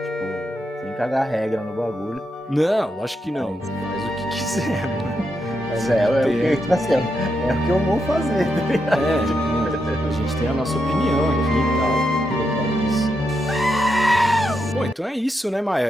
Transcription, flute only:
0.00 0.44 F#5 soft
0.57 1.59 F#5 soft
1.57 2.58 D6 soft
2.59 3.58 A#5 soft
3.59 4.98 A#5 medium
4.96 5.20 A5 medium
5.19 5.41 F5 medium
5.39 6.46 G5 medium
6.69 7.16 A5 medium
7.14 8.03 A#5 medium
8.02 8.96 G5 medium
8.95 10.23 D#6 medium
10.64 11.49 C#6 loud
11.47 12.32 C6 loud
12.31 13.21 A#5 medium
13.20 14.15 A5 medium
14.16 14.93 A5 medium

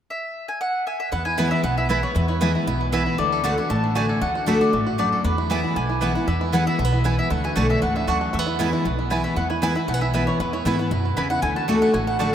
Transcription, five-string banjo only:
1.12 1.37 B3 medium
1.26 1.50 E4 medium
1.38 1.63 B3 medium
1.51 1.76 E4 medium
1.64 2.00 B3 medium
1.77 1.89 E4 soft
1.90 2.26 E4 medium
2.03 2.14 B3 medium
2.16 2.52 B3 medium
2.29 2.40 E4 medium
2.41 2.54 E4 medium
2.55 2.66 E4 medium
2.67 3.04 E4 medium
2.81 3.16 B3 medium
2.93 3.19 E3 medium
3.06 3.19 E4 medium
3.19 3.43 A3 medium
3.32 3.68 A4 medium
3.44 3.69 A3 medium
3.58 3.93 F#4 medium
3.70 4.07 A3 medium
3.84 4.19 D4 medium
3.96 4.32 F#4 medium
4.09 4.45 A4 medium
4.21 4.46 A3 medium
4.35 4.60 F#4 medium
4.47 4.72 A3 medium
4.61 4.85 F#4 medium
4.74 5.10 A3 medium
4.87 5.22 F#4 medium
4.99 5.25 D4 medium
5.12 5.25 A4 medium
5.25 5.49 B3 medium
5.38 5.63 E4 medium
5.50 5.75 B3 medium
5.64 5.88 E4 medium
5.76 6.13 B3 medium
5.89 6.01 E4 medium
6.02 6.14 E4 soft
6.15 6.40 E4 medium
6.28 6.52 B3 medium
6.41 6.66 E4 medium
6.53 6.79 B3 medium
6.67 6.91 E4 medium
6.79 6.85 A3 medium
6.85 7.05 B3 medium
6.93 7.04 E4 medium
7.05 7.17 E4 medium
7.18 7.31 E4 medium
7.31 7.55 A3 medium
7.44 7.80 F#4 medium
7.56 7.81 A3 medium
7.70 7.94 D4 medium
7.82 8.19 A3 medium
7.95 8.31 D4 medium
8.08 8.34 F#4 medium
8.21 8.32 A3 medium
8.33 8.39 A3 medium
8.39 8.58 B3 medium
8.47 8.72 E4 medium
8.59 8.84 B3 medium
8.73 8.98 E4 medium
8.85 9.22 B3 medium
8.99 9.10 E4 medium
9.11 9.37 E4 medium
9.25 9.36 B3 medium
9.37 9.73 B3 medium
9.50 9.62 E4 medium
9.63 9.75 E4 medium
9.76 10.01 E4 medium
9.88 9.94 A3 medium
9.94 10.13 B3 medium
10.02 10.27 E4 medium
10.14 10.39 B3 medium
10.28 10.52 E4 medium
10.40 10.76 B3 medium
10.53 10.65 E4 medium
10.66 10.91 E4 medium
10.79 11.04 B3 medium
10.92 11.16 E4 medium
11.05 11.41 B3 medium
11.17 11.30 E4 medium
11.31 11.43 E4 medium
11.43 11.79 A3 medium
11.56 11.92 F#4 medium
11.68 12.05 A4 medium
11.82 12.06 A3 medium
11.94 12.30 F#4 medium
12.07 12.34 A3 medium
12.20 12.34 D4 medium

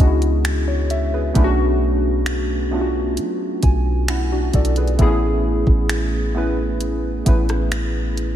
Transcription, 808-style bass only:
0.00 1.31 C#2 loud
1.36 3.20 B1 loud
3.18 3.61 F#3 medium
3.63 4.50 B1 loud
4.54 4.97 B1 loud
4.99 5.65 A1 loud
5.67 7.22 A1 medium
7.27 8.35 A1 loud

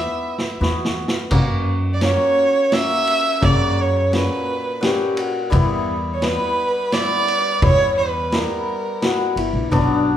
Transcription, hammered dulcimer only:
0.00 0.27 B3 medium
0.00 0.27 E4 medium
0.00 0.27 G4 medium
0.61 0.97 B3 medium
0.61 0.97 E4 medium
0.61 0.97 F#4 medium
1.31 1.67 A#3 loud
1.31 1.67 C#4 medium
1.31 1.67 F#4 medium
2.03 2.38 A#3 medium
2.03 2.38 C#4 medium
2.03 2.38 F#4 medium
2.72 3.08 A#3 medium
2.72 3.07 C#4 medium
2.72 3.07 F#4 medium
3.41 4.18 C#3 medium
3.41 3.77 A#3 medium
3.41 3.77 F#4 medium
4.11 4.79 A#2 medium
4.11 4.47 C#4 medium
4.11 4.47 F#4 medium
4.80 5.57 A#2 medium
4.80 5.17 C#4 medium
4.80 5.17 F#5 medium
5.50 6.21 G3 medium
5.50 5.87 B3 medium
5.50 5.87 E4 medium
6.22 6.92 G3 medium
6.22 6.58 B3 medium
6.22 6.57 E4 medium
6.93 7.61 G3 medium
6.93 7.27 B3 medium
6.93 7.27 E4 medium
7.61 8.31 G3 medium
7.61 7.97 B3 medium
7.61 7.97 E4 medium
8.31 9.01 G3 medium
8.31 8.66 B3 soft
8.31 8.67 E4 medium
9.02 9.76 G3 medium
9.02 9.37 B3 medium
9.02 9.37 E4 medium
9.71 10.17 F#3 medium
9.71 10.06 B3 medium
9.71 10.06 D4 loud

